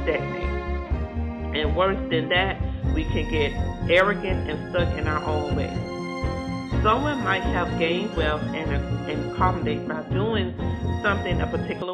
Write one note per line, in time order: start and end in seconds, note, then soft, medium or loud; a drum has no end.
0.00 0.87 F3 medium
0.00 0.91 F3 medium
0.00 0.87 G#3 medium
0.00 0.91 G#3 medium
0.00 0.91 C#4 medium
0.00 0.92 F4 medium
0.00 0.88 G#4 medium
0.00 0.91 G#4 medium
0.00 0.88 C#5 medium
0.00 0.87 F5 medium
0.18 0.27 C#2 medium
0.18 0.34 C#3 medium
0.18 0.27 G#4 medium
0.18 0.26 F5 soft
0.42 0.51 C#2 medium
0.42 0.57 C#2 medium
0.42 0.65 G#4 medium
0.42 0.65 F5 medium
0.42 taiko medium
0.67 0.82 C#2 medium
0.67 0.75 C#2 soft
0.67 0.75 G#4 medium
0.67 0.75 D#5 medium
0.91 1.06 D#2 medium
0.91 0.99 D#2 medium
0.91 1.84 D#3 medium
0.91 1.88 D#3 medium
0.91 2.57 G3 medium
0.91 1.88 A#3 medium
0.91 1.88 D#4 medium
0.91 1.14 G4 medium
0.91 2.85 G4 medium
0.91 1.84 A#4 medium
0.91 1.84 D#5 medium
0.91 1.14 D#5 medium
0.91 2.61 G5 medium
0.91 taiko medium
0.91 swell medium
1.15 1.30 D#2 medium
1.15 1.24 D#2 soft
1.15 1.23 G4 soft
1.15 1.23 C#5 soft
1.39 1.47 D#2 soft
1.39 1.54 D#2 medium
1.39 1.47 G4 soft
1.39 1.47 D#5 soft
1.63 1.71 D#2 medium
1.63 1.78 D#2 medium
1.63 1.86 G4 medium
1.63 1.86 D#5 medium
1.63 taiko medium
1.87 1.96 C2 soft
1.87 2.03 C2 medium
1.87 2.85 E3 medium
1.87 2.57 E3 medium
1.87 2.85 G3 medium
1.87 2.59 C4 medium
1.87 2.83 C4 medium
1.87 2.56 G4 medium
1.87 1.96 G4 soft
1.87 2.56 C5 medium
1.87 1.95 C#5 soft
2.11 2.19 C2 soft
2.11 2.26 C3 medium
2.11 2.19 G4 soft
2.11 2.19 E5 soft
2.11 taiko high medium
2.36 2.44 C2 medium
2.36 2.51 C2 medium
2.36 2.59 G4 medium
2.36 2.59 E5 medium
2.36 taiko low-mid medium
2.60 2.68 C2 soft
2.60 2.75 C2 medium
2.60 2.68 G4 soft
2.60 2.68 C#5 soft
2.60 taiko low medium
2.83 2.92 F1 medium
2.83 2.94 F1 medium
2.83 2.99 F2 medium
2.83 2.93 F2 medium
2.83 6.67 F3 medium
2.83 6.68 F3 medium
2.83 6.68 G#3 medium
2.83 3.78 A#3 medium
2.83 6.68 C4 medium
2.83 3.07 C4 medium
2.83 6.68 C4 medium
2.83 6.67 F4 medium
2.83 6.68 F4 medium
2.83 3.78 A#5 medium
2.83 3.77 A#6 loud
2.83 taiko loud
2.83 impact medium
3.08 3.16 F1 medium
3.08 3.18 F1 medium
3.08 3.17 F2 soft
3.08 3.23 F2 medium
3.08 3.17 G#3 soft
3.08 taiko low-mid soft
3.33 3.41 F1 medium
3.33 3.43 F1 soft
3.33 3.47 F2 medium
3.33 3.41 F2 soft
3.33 3.41 F3 soft
3.57 3.65 F1 medium
3.57 3.67 F1 medium
3.57 3.71 F2 medium
3.57 3.65 F2 medium
3.57 3.80 C4 medium
3.57 taiko medium
3.81 3.89 F1 medium
3.81 3.91 F1 soft
3.81 3.90 F2 soft
3.81 3.96 F3 medium
3.81 4.78 G#3 medium
3.81 3.90 G#3 soft
3.81 4.78 G#5 medium
3.81 4.79 G#6 medium
3.81 taiko low-mid medium
4.06 4.20 F3 medium
4.29 4.39 F1 medium
4.29 4.38 F1 medium
4.29 4.44 F2 medium
4.29 4.38 F2 medium
4.29 4.52 C4 medium
4.29 taiko medium
4.54 4.68 F3 medium
4.54 taiko low-mid soft
4.78 4.86 F1 medium
4.78 4.88 F1 medium
4.78 4.93 F2 loud
4.78 4.87 F2 medium
4.78 5.73 F3 medium
4.78 5.01 C4 medium
4.78 5.73 F5 medium
4.78 5.73 F6 loud
4.78 taiko loud
5.03 5.11 F1 medium
5.03 5.12 F1 medium
5.03 5.17 F2 medium
5.03 5.11 F2 medium
5.03 5.11 G#3 medium
5.03 taiko low-mid medium
5.27 5.35 F1 medium
5.27 5.37 F1 medium
5.27 5.41 F2 medium
5.27 5.35 F2 medium
5.27 5.35 F3 medium
5.50 5.59 F1 medium
5.50 5.61 F1 medium
5.50 5.65 F2 medium
5.50 5.59 F2 medium
5.50 5.73 C4 medium
5.50 taiko medium
5.74 5.84 F1 medium
5.74 5.85 F1 medium
5.74 5.83 F2 medium
5.74 5.89 F3 medium
5.74 5.83 G#3 medium
5.74 6.73 C4 loud
5.74 6.70 C6 loud
5.74 6.71 C7 loud
5.74 taiko low-mid medium
5.99 6.14 F3 medium
6.23 6.32 F1 medium
6.23 6.34 F1 loud
6.23 6.37 F2 medium
6.23 6.32 F2 loud
6.23 6.46 C4 medium
6.23 taiko medium
6.47 6.62 F3 medium
6.47 taiko low-mid medium
6.71 6.80 A#1 loud
6.71 6.82 A#1 medium
6.71 6.86 A#2 loud
6.71 6.80 A#2 loud
6.71 10.55 F3 medium
6.71 10.31 F3 loud
6.71 10.55 G#3 medium
6.71 7.67 A#3 loud
6.71 10.59 C#4 medium
6.71 6.94 C#4 loud
6.71 10.31 C#4 loud
6.71 10.55 F4 medium
6.71 10.35 G#4 medium
6.71 7.69 A#5 loud
6.71 7.68 A#6 loud
6.71 taiko loud
6.96 7.04 A#1 medium
6.96 7.06 A#1 medium
6.96 7.10 A#2 medium
6.96 7.05 A#2 medium
6.96 7.05 A#3 medium
6.96 taiko low-mid medium
7.20 7.28 A#1 medium
7.20 7.30 A#1 medium
7.20 7.35 A#2 medium
7.20 7.29 A#2 medium
7.20 7.29 G#3 medium
7.44 7.54 A#1 medium
7.44 7.53 A#1 loud
7.44 7.59 A#2 medium
7.44 7.53 A#2 loud
7.44 7.67 C#4 medium
7.44 taiko medium
7.68 7.78 A#1 medium
7.68 7.77 A#1 medium
7.68 7.77 A#2 medium
7.68 8.17 F3 medium
7.68 7.83 A#3 medium
7.68 7.77 A#3 medium
7.68 8.17 F5 medium
7.68 8.17 F6 loud
7.68 taiko low-mid medium
7.93 8.07 A#3 medium
8.17 8.26 A#1 medium
8.17 8.25 A#1 medium
8.17 8.31 A#2 medium
8.17 8.25 A#2 medium
8.17 8.33 G3 medium
8.17 8.40 C#4 medium
8.17 8.33 G5 medium
8.17 8.33 G6 medium
8.17 taiko medium
8.34 8.50 G#3 medium
8.34 8.50 G#5 medium
8.34 8.49 G#6 medium
8.41 8.56 A#3 medium
8.41 taiko low-mid soft
8.50 8.66 A#3 medium
8.50 8.66 A#5 medium
8.50 8.66 A#6 medium
8.65 8.75 A#1 medium
8.65 8.73 A#1 medium
8.65 8.80 A#2 loud
8.65 8.74 A#2 medium
8.65 10.08 F3 medium
8.65 8.88 C#4 medium
8.65 10.11 F5 medium
8.65 10.08 F6 medium
8.65 taiko loud
8.89 8.97 A#1 medium
8.89 8.99 A#1 medium
8.89 9.05 A#2 medium
8.89 8.98 A#2 soft
8.89 8.98 A#3 soft
8.89 taiko low-mid medium
9.13 9.21 A#1 medium
9.13 9.23 A#1 soft
9.13 9.29 A#2 medium
9.13 9.22 A#2 medium
9.13 9.22 G#3 soft
9.37 9.45 A#1 medium
9.37 9.48 A#1 medium
9.37 9.52 A#2 medium
9.37 9.46 A#2 medium
9.37 9.60 C#4 medium
9.37 taiko medium
9.62 9.70 A#1 medium
9.62 9.72 A#1 soft
9.62 9.71 A#2 medium
9.62 9.70 A#3 medium
9.62 9.77 A#3 medium
9.62 taiko low-mid medium
9.86 10.01 A#3 medium
9.86 taiko high medium
10.10 10.18 A#1 medium
10.10 10.20 A#1 medium
10.10 10.25 A#2 medium
10.10 10.19 A#2 medium
10.10 10.33 C#4 medium
10.10 taiko mid medium
10.35 10.50 A#3 medium
10.35 taiko low medium
10.59 10.68 F1 medium
10.59 10.67 F1 medium
10.59 10.67 F2 medium
10.59 10.74 F2 loud
10.59 11.82 F3 medium
10.59 11.82 G#3 medium
10.59 11.52 A#3 medium
10.59 11.82 C4 medium
10.59 10.82 C4 medium
10.59 11.82 F4 medium
10.59 11.82 G#4 medium
10.59 11.52 A#5 medium
10.59 11.52 A#6 loud
10.59 taiko loud
10.83 10.93 F1 medium
10.83 10.91 F1 medium
10.83 10.91 F2 medium
10.83 10.98 F2 medium
10.83 10.91 G#3 medium
10.83 taiko low-mid medium
11.07 11.17 F1 medium
11.07 11.16 F1 medium
11.07 11.16 F2 medium
11.07 11.22 F2 medium
11.07 11.15 F3 medium
11.31 11.39 F1 medium
11.31 11.41 F1 medium
11.31 11.46 F2 loud
11.31 11.40 F2 medium
11.31 11.54 C4 medium
11.31 taiko medium
11.55 11.66 F1 soft
11.55 11.64 F1 medium
11.55 11.64 F2 medium
11.55 11.71 F3 medium
11.55 11.64 G#3 medium
11.55 11.82 G#3 medium
11.55 11.82 G#5 medium
11.55 11.82 G#6 medium
11.55 taiko low-mid medium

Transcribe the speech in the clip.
stagnate. And worse than that, we can get arrogant and stuck in our own ways. Someone might have gained wealth and, and accommodate by doing something a particular